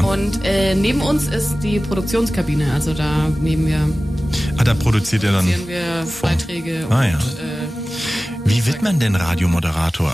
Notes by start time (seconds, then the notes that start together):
Already playing: G1 D2 G3 A#3 D4 A4
4.97 G1 D2 A#3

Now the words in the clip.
Und äh, neben uns ist die Produktionskabine, also da nehmen wir, Ah, da produziert ihr dann. produzieren wir. Beiträge Ah, und ja. äh, Wie wird man denn Radiomoderator?